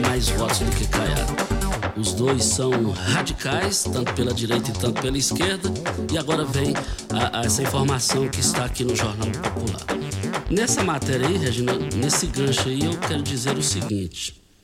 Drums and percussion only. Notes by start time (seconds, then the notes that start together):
0.05 clap, closed hi-hat, ride, shaker
0.16 shaker
0.27 open hi-hat, shaker
0.38 closed hi-hat, shaker
0.49 clap, closed hi-hat, ride, shaker
0.61 shaker
0.72 open hi-hat, shaker
0.83 closed hi-hat, shaker
0.94 clap, closed hi-hat, ride, shaker
1.06 shaker
1.17 open hi-hat, shaker
1.28 closed hi-hat, shaker
1.39 clap, closed hi-hat, ride, shaker
1.50 shaker
1.61 open hi-hat, shaker
1.72 clap, closed hi-hat, shaker
1.84 clap, closed hi-hat
2.06 closed hi-hat
2.17 closed hi-hat
2.28 clap, closed hi-hat
2.51 closed hi-hat
2.62 closed hi-hat
2.73 clap, closed hi-hat
2.96 closed hi-hat
3.07 closed hi-hat
3.18 clap, closed hi-hat
3.40 closed hi-hat
3.52 closed hi-hat
3.63 clap, closed hi-hat
3.85 closed hi-hat
3.96 closed hi-hat
4.08 clap, closed hi-hat
4.30 closed hi-hat
4.41 closed hi-hat
4.52 clap, closed hi-hat
4.75 closed hi-hat
4.86 closed hi-hat
4.97 clap, closed hi-hat
5.20 closed hi-hat
5.31 closed hi-hat
5.42 clap, closed hi-hat
5.64 closed hi-hat
5.76 closed hi-hat
5.87 clap, closed hi-hat
6.09 closed hi-hat
6.20 closed hi-hat
6.31 clap, closed hi-hat
6.54 closed hi-hat
6.65 closed hi-hat
6.76 clap, closed hi-hat
6.99 closed hi-hat
7.10 closed hi-hat
7.21 clap, closed hi-hat
7.43 closed hi-hat
7.55 closed hi-hat
7.66 clap, closed hi-hat
7.88 closed hi-hat
7.99 closed hi-hat
8.10 clap, closed hi-hat
8.33 closed hi-hat
8.44 closed hi-hat
8.55 clap, closed hi-hat
8.78 closed hi-hat
8.89 closed hi-hat
9.00 clap, closed hi-hat
9.22 closed hi-hat
9.34 closed hi-hat
9.45 clap, closed hi-hat
9.67 closed hi-hat
9.78 closed hi-hat
9.90 clap, closed hi-hat
10.12 closed hi-hat
10.23 closed hi-hat
10.34 clap, closed hi-hat
10.57 closed hi-hat
10.68 closed hi-hat
10.79 clap, closed hi-hat
11.02 closed hi-hat
11.13 closed hi-hat
11.24 clap, closed hi-hat
11.46 closed hi-hat
11.58 closed hi-hat
11.69 clap, closed hi-hat
11.91 closed hi-hat
12.02 closed hi-hat
12.14 clap, closed hi-hat
12.36 closed hi-hat
12.47 closed hi-hat
12.58 clap, closed hi-hat
12.81 closed hi-hat
12.92 closed hi-hat
13.03 clap, closed hi-hat
13.26 closed hi-hat
13.37 closed hi-hat
13.48 clap, closed hi-hat
13.70 closed hi-hat
13.82 closed hi-hat